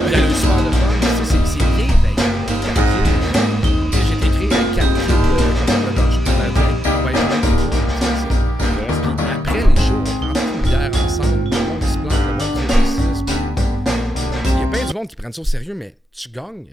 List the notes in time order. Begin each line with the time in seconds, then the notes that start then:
Already playing: F4
0.14 F#1 F2 G#3 C4 D#4, kick, open hi-hat, ride, tambourine
0.29 snare, ride
0.43 G1 D#2 G3 A#3 D#4, kick, hi-hat pedal, ride, tambourine
0.58 ride
0.72 A#1 G3 A#3 D#4, kick, snare, ride, tambourine
0.88 snare
1.00 G3 A#3 D#4, snare, ride, tambourine
1.30 D#2 G3 A#3 D#4, kick, ride, tambourine
1.59 A#1 F2 G3 A#3 D#4, kick, ride, tambourine
1.88 A#5, kick, ride, tambourine
2.03 G1
2.17 F#1 F4 G5, snare, ride, tambourine
2.33 A#3 G4
2.47 G1 D#2 D#4 C5 F5, ride, tambourine
2.62 C#4 A#4, snare, ride
2.75 G#1 G#2 G#3 C4 D#4, kick, ride, tambourine
2.91 ride
3.05 D#2 G#3 C4 D#4, kick, snare, ride, tambourine
3.20 snare
3.34 G#2 G#3 C4 D#4, snare, ride, tambourine
3.63 D#2 G#3 C4 D#4, kick, ride, tambourine
3.92 G#1 G#2 G#3 C4 D#4, kick, ride, tambourine
4.21 G#3 C4 D#4, kick, ride, tambourine
4.36 C2
4.50 F1 G#3 C4 F4, snare, ride, tambourine
4.79 F#1 F2 G#3 C4 D#4 G4, kick, ride, tambourine
4.95 snare, ride
5.08 G1 D#2 G3 A#3 D#4, kick, ride, tambourine
5.24 ride
5.38 A#1 G3 A#3 D#4, kick, snare, ride, tambourine
5.53 snare
5.67 G2 G3 A#3 D#4, snare, ride, tambourine
5.96 A#1 G3 A#3 D#4, kick, ride, tambourine
6.25 F2 G3 A#3 C4, kick, ride, tambourine
6.41 G2
6.55 A#2 D#3 G3 A#3 D#4 G4, kick, ride, tambourine
6.70 A#1
6.84 C#2 D#3 G3 A#3 D#4 G4, tambourine
7.13 F#1 D#2 D#3 G3 A#3 D#4 G4, snare, tambourine
7.29 snare
7.42 G1 D#2 D#3 G3 A#3 D#4 G4 A#4, kick, closed hi-hat, tambourine
7.58 closed hi-hat
7.72 G3 A#3 D#4 A#4, kick, snare, closed hi-hat, tambourine
7.87 C2, snare
8.01 G3 A#3 D#4 F4, snare, closed hi-hat, tambourine
8.30 A#1 G3 A#3 D#4 A#4, kick, closed hi-hat, tambourine
8.59 G2 G3 A#3 D#4 A#4, kick, snare, tambourine
8.75 muted fingered electric bass stroke
8.88 D#2 G3 A#3 D#4 A#4, high tom, tambourine
9.04 high tom
9.18 G3 A#3 D#4 C#5, mid tom, tambourine
9.47 C2 F2 G3 A#3 D#4 A#4, floor tom, tambourine
9.62 G1, floor tom
9.76 G#1 G#2 D#3 G#3 C4 G#4, kick, closed hi-hat, tambourine
10.05 D#3 G#3 C4 G#4, closed hi-hat, tambourine
10.21 C2 D#4
10.35 D#3 G#3 C4 D#4, snare, closed hi-hat, tambourine
10.50 muted fingered electric bass stroke
10.64 G#1 D#3 G#3 C4 D#4 F4, kick, closed hi-hat, tambourine
10.93 D#2 G#2 D#3 G#3 C4 F4 G#4, kick, closed hi-hat, tambourine
11.23 G#2 D#3 G#3 C4 A#4, kick, closed hi-hat, tambourine
11.46 F4
11.52 F1 D#3 G#3 C4 D#4 G4, snare, closed hi-hat, tambourine
11.81 F#1 F2 D#3 G#3 C4 G#4, kick, closed hi-hat, tambourine
12.10 G1 G2 D3 G3 B3 D4 G4, kick, closed hi-hat, tambourine
12.39 D3 G3 B3 D4, closed hi-hat, tambourine
12.54 B1, snare
12.69 D3 G3 B3 C#4 G4, snare, closed hi-hat, tambourine
12.84 muted fingered electric bass stroke
12.98 G1 D3 G3 B3 G4, kick, closed hi-hat, tambourine
13.27 D2 G2 D3 G3 B3 G4, closed hi-hat, tambourine
13.56 G2 D3 G3 B3 G4, kick, closed hi-hat, tambourine
13.86 A#1 D3 G3 B3 A4, snare, closed hi-hat, tambourine
14.15 B1 D2 D3 G3 B3 D4, closed hi-hat, tambourine
14.30 snare
14.44 C2 C3 D#3 G3 C4 G4, kick, closed hi-hat, tambourine
14.73 D#3 G3 C4 G4, closed hi-hat, tambourine
14.82 F4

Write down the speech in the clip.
Puis elle a eu super de fun, puis tu sais, c'est- c'est bienveillant, on taquine, mais. Ouais. Tu sais, j'ai été écrit à quatre kids euh, qui ont fait le gang show que je leur ai dit, hey, on va aller travailler tes jokes. Puis tu sais, c'est. Vrai. Puis hein. après les shows, on prend toute une bière ensemble, le monde qui se plante, le monde qui réussisse, puis tu sais, il y a bien du monde qui prennent ça au sérieux, mais tu gagnes